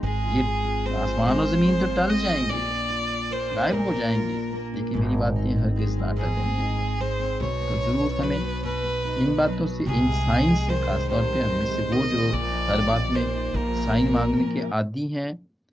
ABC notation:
X:1
M:6/8
L:1/16
Q:3/8=49
K:Ablyd
V:1 name="Violin"
A4 c2 c4 e2 | d4 c2 B4 z2 | z6 A4 c2 | _d4 =B2 B4 z2 |
A4 c2 c4 e2 | d4 c2 B4 z2 |]
V:2 name="Nylon-string guitar"
A, F A F C F A, F A F C F | B,, D F D B, D B,, D F D B, D | A,, C E C A, C A,, C E C A, C | =B,, =B, ^D B, ^F, B, B,, B, D B, F, B, |
C, A, E A, E, A, C, A, E A, E, A, | B,, E G E B, E B,, B, D B, F, B, |]
V:3 name="Upright bass" clef=bass
A,,,12 | B,,,12 | A,,,12 | =B,,,12 |
C,,12 | B,,,6 B,,,4 z2 |]